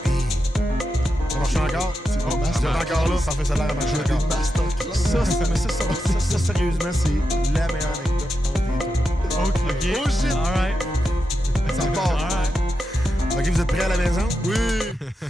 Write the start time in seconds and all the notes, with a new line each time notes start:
0.05 F3, kick, shaker
0.19 F1, shaker
0.31 shaker
0.44 shaker
0.55 F1 G#3, kick, shaker
0.69 C3
0.80 F4, cross-stick, shaker
0.94 C2, mid tom, shaker
1.05 F3, kick, shaker
1.19 D#3
1.30 F1 D#3, shaker
1.44 shaker
1.55 F3, kick, mid tom, shaker
1.69 cross-stick, shaker
1.81 F1, shaker
1.94 shaker
2.05 G#3, kick, shaker
2.19 F1 C3, shaker
2.31 F4, mid tom, shaker
2.45 shaker
2.55 F1 F3, kick, shaker
2.69 D#3
2.80 D#3, cross-stick, shaker
2.94 C2, mid tom, shaker
3.05 F3, kick, shaker
3.31 F1, shaker
3.45 shaker
3.55 G#3, kick, mid tom, shaker
3.69 C3, cross-stick, shaker
3.80 F1 F4, shaker
3.95 shaker
4.05 F3, kick, shaker
4.19 F1 D#3, shaker
4.30 D#3, shaker
4.45 shaker
4.55 F1 F3, kick, shaker
4.70 shaker
4.80 cross-stick, shaker
4.94 C2, mid tom, shaker
5.05 G#3, kick, shaker
5.19 C3
5.30 F1 F4, shaker
5.44 shaker
5.55 F3, kick, mid tom, shaker
5.69 D#3, cross-stick, shaker
5.80 F1 D#3, cross-stick, shaker
5.95 shaker
6.05 F3, kick, shaker
6.19 F2, shaker
6.30 mid tom, shaker
6.44 shaker
6.55 F1 F3, kick, shaker
6.81 cross-stick, shaker
6.94 C2, mid tom, shaker
7.05 G3, kick, shaker
7.19 C3
7.30 F1 F4, shaker
7.44 shaker
7.55 F3, kick, mid tom, shaker
7.69 D#3, cross-stick, shaker
7.80 F1 D#3, shaker
7.94 shaker
8.05 F3, kick, shaker
8.19 F1, shaker
8.30 shaker
8.44 shaker
8.55 F1 G3, kick, shaker
8.69 C3
8.80 F4, cross-stick, shaker
8.94 C2, mid tom, shaker
9.05 F3, kick, shaker
9.19 D#3
9.30 F1 D#3, shaker
9.45 shaker
9.55 F3, kick, mid tom, shaker
9.69 cross-stick, shaker
9.80 F1, shaker
9.94 shaker
10.05 G3, kick, shaker
10.19 F1 C3, shaker
10.30 F4, mid tom, shaker
10.44 shaker
10.55 F1 F3, kick, shaker
10.69 D#3
10.80 D#3, cross-stick, shaker
10.94 C2, mid tom, shaker
11.05 F3, kick, shaker
11.30 F1, shaker
11.44 shaker
11.55 G3, kick, mid tom, shaker
11.69 C3, cross-stick, shaker
11.81 F1 F4, shaker
11.94 shaker
12.05 F3, kick, shaker
12.19 F1 D#3, shaker
12.30 D#3, shaker
12.44 shaker
12.55 F1 F3, kick, shaker
12.69 shaker
12.80 cross-stick, shaker
12.94 C2, mid tom, shaker
13.05 G3, kick, shaker
13.19 C3, shaker
13.30 F1 F4, shaker
13.44 shaker
13.55 F3, kick, mid tom, shaker
13.69 D#3, cross-stick, shaker
13.80 F1 D#3, cross-stick, shaker
13.94 shaker
14.05 F3, kick, high tom, shaker
14.19 C2, high tom, shaker
14.30 mid tom, shaker
14.44 mid tom, shaker
14.55 F1 F3, kick, closed hi-hat, shaker
14.69 closed hi-hat
14.80 cross-stick, shaker